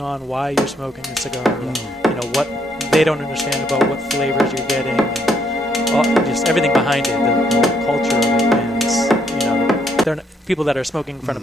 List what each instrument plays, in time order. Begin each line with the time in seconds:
0.57 string section A#3, kick, closed hi-hat
0.89 string section G#4
0.95 string section F5
1.04 closed hi-hat
1.17 closed hi-hat
1.33 closed hi-hat
1.46 kick
1.60 string section C#4
1.75 closed hi-hat
2.05 kick
2.22 closed hi-hat
2.34 closed hi-hat
2.81 closed hi-hat
2.93 kick, closed hi-hat
3.40 closed hi-hat
3.52 closed hi-hat
3.69 closed hi-hat
3.81 kick
4.11 closed hi-hat
4.40 kick
4.57 closed hi-hat
4.70 closed hi-hat
4.99 kick
5.16 closed hi-hat
5.28 kick, closed hi-hat
5.75 closed hi-hat
5.87 closed hi-hat
6.04 closed hi-hat
6.16 kick
6.46 closed hi-hat
6.75 kick
6.92 closed hi-hat
7.05 closed hi-hat
7.51 closed hi-hat
7.63 kick, closed hi-hat
8.10 closed hi-hat
8.22 closed hi-hat
8.39 closed hi-hat
8.52 kick
8.81 closed hi-hat
9.11 kick
9.28 closed hi-hat
9.41 closed hi-hat
9.69 kick
9.87 closed hi-hat
9.99 kick, closed hi-hat